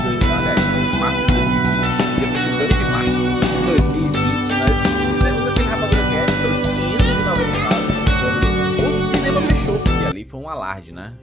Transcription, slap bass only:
Already playing: B1
0.21 E1
0.57 G1
0.93 C2
1.29 B1
1.64 B1
2.17 B1
2.35 B2
2.71 B1
3.07 B1
3.42 A1
3.78 G1
4.67 G2
4.85 D2
5.56 D2
5.92 B1
6.28 G1
6.64 G1
7.00 F#1
7.36 F#1
7.89 F#1
8.07 F#2
8.42 F#2
8.78 F#1
9.14 F#1
9.50 F1
9.86 E1

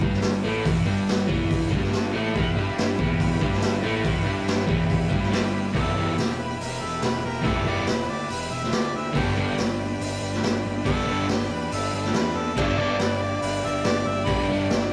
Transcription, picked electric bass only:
0.02 G1
0.45 A1
0.66 E1
0.85 G1
1.30 E1
1.72 G1
2.15 A1
2.36 E1
2.56 G1
2.99 E1
3.41 G1
3.84 A1
4.05 E1
4.25 G1
4.69 E1
5.11 G1
5.33 G1
5.75 E1
5.97 E1
6.18 E1
6.61 E1
6.81 E1
7.02 E1
7.23 E1
7.45 E1
7.88 E1
8.08 D2
8.30 E1
8.51 E1
8.72 D2
8.94 D2
9.15 G1
9.38 G1
9.58 G1
10.00 G1
10.21 G1
10.43 G1
10.65 G1
10.86 G1
11.29 G1
11.50 E2
11.72 G1
11.93 G1
12.14 E2
12.35 E2
12.57 G1
12.78 G1
13.00 G1
13.42 G1
13.64 G1
13.85 G1
14.05 G1
14.28 G1
14.70 G1

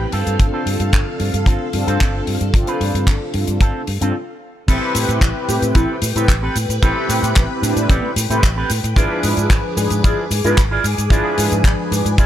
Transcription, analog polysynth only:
Already playing: C4 E4 G4 B4
0.39 C4 D4 F4 A4
1.73 C4 D4 F4 A4
2.53 C4 D4 F4 A4
4.01 C4 D4 F4 A4
4.67 C4 E4 G4 B4
6.15 C4 E4 G4 B4
6.82 C4 E4 G4 B4
8.30 C4 E4 G4 B4
8.96 F3 D4 G#4 B4
10.44 D4 F4 G#4 B4
11.10 F3 D4 G#4 B4

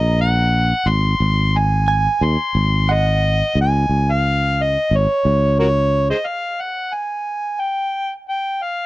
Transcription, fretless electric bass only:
Already playing: A#1
0.86 G#1
1.20 G#1
2.21 D#2
2.55 G#1
3.55 C#2
3.89 C#2
4.91 G#1
5.25 C#2

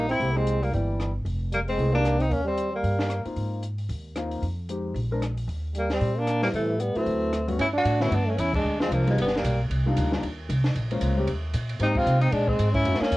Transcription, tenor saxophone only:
0.11 E4
0.37 C4
0.63 A#3
0.74 G3
1.54 A#3
1.69 C4
1.95 D4
2.22 D#4
2.32 C#4
2.47 C4
2.75 A#3
5.78 A#3
5.94 C4
6.19 D4
6.43 A#3
6.55 A3
6.81 B3
6.97 C4
7.61 E4
7.78 F#4
8.02 E4
8.14 D4
8.29 C#4
8.40 E4
8.55 D4
8.82 C4
8.93 A#3
9.10 G#3
9.22 B3
9.37 A#3
11.83 D#4
11.98 F4
12.21 D#4
12.33 D4
12.48 C4
12.75 E4
13.01 C#4

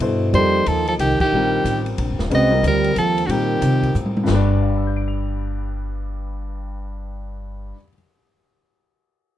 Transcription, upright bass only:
0.00 G2
0.33 F2
0.67 D#2
0.99 C2
1.20 muted upright bass stroke
1.32 A#1
1.65 A1
1.98 A#1
2.10 F1
2.19 D#1
2.31 C2
2.63 D2
2.96 D#2
3.29 A#2
3.61 C3
3.95 A2
4.28 G1

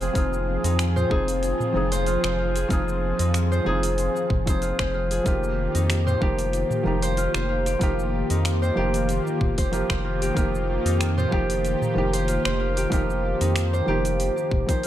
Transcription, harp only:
Already playing: D#4 F4 C5
0.01 G#4
0.15 F4
0.64 D#4
0.96 C5
1.11 G#4
1.92 C5
2.07 F4
2.24 C5
2.39 F4
2.56 G#4
2.71 F4
3.20 D#4
3.52 C5
3.66 G#4
4.47 C5
4.62 F4
4.79 C5
4.94 F4
5.11 G#4
5.26 F4
5.75 D#4
6.07 C5
6.22 G4
7.03 C5
7.17 F4
7.34 C5
7.49 F4
7.67 G4
7.81 F4
8.30 D#4
8.62 C5
8.77 G4
9.58 C5
9.73 F4
9.90 C5
10.05 F4
10.22 G4
10.36 F4
10.86 D#4
11.18 C5
11.32 G4
12.13 C5
12.28 F4
12.45 C5
12.60 F4
12.77 G4
12.92 F4
13.41 D#4
13.73 C5
13.88 G4
14.69 C5
14.84 F4

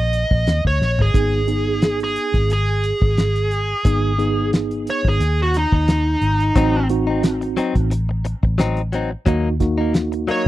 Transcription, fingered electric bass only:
Already playing: A#1
0.31 A#1
0.47 D#2
0.65 D2
0.80 A#1
0.99 G#1
1.14 G#1
2.34 G#1
3.02 G#1
3.85 G#1
5.05 G#1
5.20 D#2
5.72 D#2
6.21 G#1
6.56 A1
7.76 A1
8.43 A1
9.27 D#2

